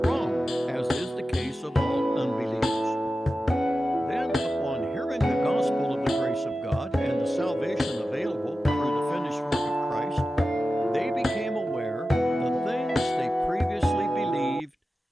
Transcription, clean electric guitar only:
1.76 2.63 B5 loud
2.63 3.50 A5 medium
3.50 4.31 F#5 loud
4.30 4.36 D5 medium
4.36 5.24 E5 medium
5.24 6.11 F#5 medium
6.10 6.97 E5 medium
6.98 8.21 C#5 medium
8.68 9.53 B5 loud
9.54 10.39 A5 medium
10.40 11.25 F5 medium
11.26 12.12 E5 medium
12.12 12.89 F#5 medium
12.89 12.97 E5 medium
12.97 13.79 F#5 medium
13.83 14.60 G#5 medium

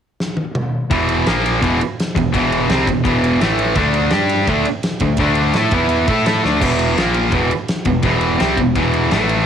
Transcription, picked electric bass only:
0.90 1.24 E1 medium
1.28 1.61 A#1 medium
1.63 1.79 E1 medium
2.17 2.33 E1 medium
2.34 2.67 E1 loud
2.69 2.86 C2 medium
2.87 3.04 E1 medium
3.05 3.38 E1 medium
3.41 3.74 A1 medium
3.76 4.09 D2 medium
4.13 4.46 G2 medium
4.48 4.65 D2 medium
5.01 5.18 D2 medium
5.18 5.52 D2 loud
5.54 5.71 A2 medium
5.72 6.06 E2 medium
6.08 6.25 A2 medium
6.27 6.43 A2 loud
6.45 6.61 D2 loud
6.62 6.95 E1 medium
6.98 7.31 A#1 medium
7.33 7.50 E1 loud
7.86 8.03 E1 medium
8.03 8.38 E1 medium
8.41 8.57 C2 medium
8.57 8.75 E1 medium
8.75 9.10 E1 medium
9.11 9.45 A1 loud

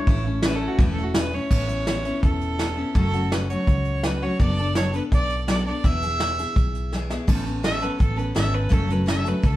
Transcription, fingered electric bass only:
0.07 0.67 A1 medium
0.79 1.38 E1 medium
1.51 2.10 A1 medium
2.23 2.82 E1 medium
2.95 3.55 F#1 medium
3.68 4.27 C#2 medium
4.40 4.99 F#1 medium
5.12 5.72 B1 medium
5.85 6.44 E1 medium
6.57 7.16 B1 medium
7.28 7.88 A1 medium
8.01 8.31 A1 medium
8.36 8.67 G#1 medium
8.72 9.31 F#1 medium
9.44 9.56 C#2 medium

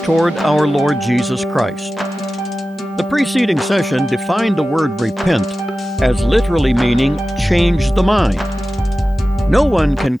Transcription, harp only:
0.00 0.37 G3 medium
0.00 0.74 G5 loud
0.38 0.57 G3 medium
0.59 1.17 G3 medium
0.78 2.34 G5 loud
1.18 1.37 G3 loud
1.38 1.58 G3 medium
1.59 1.98 G3 medium
1.99 2.18 G3 medium
2.19 2.78 G3 medium
2.38 3.93 G5 medium
2.79 2.98 G3 medium
2.99 3.18 G3 medium
3.19 3.57 G3 medium
3.58 3.77 G3 medium
3.78 4.37 G3 medium
3.98 5.54 G5 medium
4.38 4.57 G3 medium
4.59 4.77 G3 medium
4.78 5.17 G3 medium
5.18 5.37 G3 medium
5.38 5.97 G3 medium
5.59 7.14 G5 medium
5.98 6.17 G3 loud
6.18 6.37 G3 medium
6.38 6.77 G3 medium
6.78 6.97 G3 medium
6.99 7.57 G3 medium
7.18 8.74 G5 loud
7.58 7.77 G3 loud
7.78 7.98 G3 medium
7.99 8.38 G3 medium
8.39 8.58 G3 medium
8.59 9.18 G3 medium
8.78 10.06 G5 medium
9.19 9.38 G3 medium
9.39 9.58 G3 medium
9.59 9.97 G3 medium
9.98 10.06 G3 medium

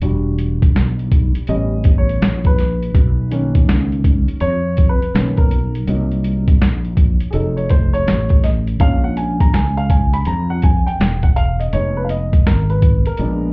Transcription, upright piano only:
0.02 1.44 G3 medium
0.02 1.44 D4 medium
0.02 1.45 F#4 medium
1.48 2.54 G3 medium
1.48 2.54 B3 soft
1.48 2.55 C#4 medium
1.48 1.94 D#5 loud
1.98 2.48 C#5 medium
2.47 3.52 B4 medium
3.31 4.37 D#3 medium
3.31 4.37 A#3 medium
3.31 4.37 C#4 medium
4.41 4.86 C#5 loud
4.89 5.35 B4 medium
5.14 5.47 D#3 soft
5.14 5.47 A#3 soft
5.14 5.48 C#4 medium
5.37 6.44 A#4 medium
5.37 5.39 B4 medium
5.87 7.30 F#3 medium
5.87 7.30 A#3 soft
5.87 7.30 D#4 medium
7.31 8.76 F#3 medium
7.31 8.76 A3 medium
7.31 8.76 D#4 medium
7.31 7.34 G#4 medium
7.31 7.58 A4 medium
7.57 7.71 C#5 medium
7.70 7.92 C5 medium
7.93 8.40 C#5 loud
8.44 8.52 D#5 medium
8.80 11.69 F3 medium
8.80 11.69 G#3 soft
8.80 11.69 C#4 medium
8.80 9.05 F5 loud
9.04 9.17 F#5 medium
9.17 9.39 G#5 medium
9.41 9.54 A#5 medium
9.54 9.78 G#5 medium
9.77 9.91 F5 medium
9.90 10.14 G#5 medium
10.13 10.27 B5 loud
10.27 10.51 A#5 loud
10.50 10.62 F#5 medium
10.64 10.88 G#5 loud
10.87 11.24 G5 medium
11.23 11.28 F#5 medium
11.36 11.58 F5 medium
11.60 11.73 D#5 medium
11.72 13.15 G#3 medium
11.72 13.15 B3 medium
11.72 13.16 D#4 medium
11.72 11.97 C#5 medium
11.97 12.05 B4 medium
12.04 12.10 F5 medium
12.10 12.47 D#5 medium
12.47 12.70 A#4 medium
12.70 13.07 B4 medium
13.07 13.52 A#4 medium
13.19 13.52 G#3 medium
13.19 13.52 B3 medium
13.19 13.52 D4 medium

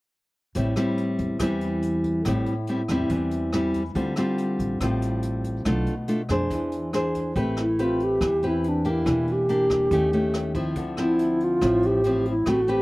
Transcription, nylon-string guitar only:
0.56 1.39 A2 soft
0.56 0.73 G3 soft
0.56 0.74 C4 soft
0.56 0.74 E4 soft
0.76 1.37 G3 soft
0.76 1.37 C4 medium
0.76 1.37 E4 medium
1.40 2.23 E3 soft
1.40 2.22 G3 soft
1.40 2.22 C4 soft
1.40 2.22 E4 medium
2.25 3.08 A2 soft
2.25 2.53 G3 soft
2.25 2.53 C4 soft
2.25 2.53 E4 medium
2.69 2.81 G3 soft
2.69 2.81 C4 soft
2.69 2.81 E4 soft
2.91 3.50 G3 medium
2.91 3.50 C4 medium
2.91 3.51 E4 medium
3.11 3.94 E3 soft
3.54 3.82 G3 soft
3.54 3.82 C4 soft
3.54 3.82 E4 medium
3.95 4.78 D3 soft
3.95 4.13 G3 soft
3.95 4.13 C4 medium
3.95 4.13 F4 medium
4.18 4.78 G3 medium
4.18 4.78 C4 medium
4.18 4.78 F4 medium
4.81 5.64 A2 soft
4.81 5.63 G3 soft
4.81 5.63 C4 soft
4.81 5.63 F4 medium
5.66 6.49 B2 soft
5.66 5.93 A3 soft
5.66 5.93 D4 soft
5.66 5.94 F4 medium
6.08 6.21 A3 soft
6.08 6.21 D4 soft
6.08 6.21 F4 medium
6.30 6.90 D4 medium
6.30 6.90 G#4 medium
6.30 6.91 C5 medium
6.51 7.34 E3 soft
6.94 7.34 D4 soft
6.94 7.35 G#4 soft
6.94 7.35 C5 medium
7.36 8.19 A3 soft
7.36 7.63 C4 soft
7.36 7.63 G4 soft
7.36 7.63 B4 medium
7.79 8.21 C4 soft
7.79 8.21 G4 medium
7.79 8.21 B4 medium
8.21 9.04 E3 medium
8.43 8.82 C4 soft
8.43 8.82 G4 medium
8.43 8.82 B4 medium
8.85 9.45 A#3 medium
8.85 9.45 D4 medium
8.85 9.46 G4 medium
9.06 9.89 E3 soft
9.49 9.90 A#3 medium
9.49 9.90 D4 medium
9.49 9.90 G4 medium
9.92 10.75 D#3 medium
9.92 10.09 A3 medium
9.92 10.10 C#4 medium
9.92 10.10 G4 medium
10.13 10.52 A3 soft
10.13 10.52 C#4 soft
10.13 10.52 G4 medium
10.55 10.97 F3 medium
10.55 10.97 C4 soft
10.55 10.98 E4 medium
10.77 11.60 D3 medium
10.98 11.58 F3 medium
10.98 11.58 C4 medium
10.98 11.59 E4 medium
11.61 12.44 A2 medium
11.61 12.01 F3 medium
11.61 12.01 C4 medium
11.61 12.01 E4 medium
12.06 12.32 F3 medium
12.06 12.33 C4 soft
12.06 12.33 E4 medium
12.47 12.82 A3 soft
12.47 12.59 C4 soft
12.47 12.60 G4 soft
12.47 12.60 B4 medium
12.68 12.82 C4 medium
12.68 12.82 G4 medium
12.68 12.82 B4 medium

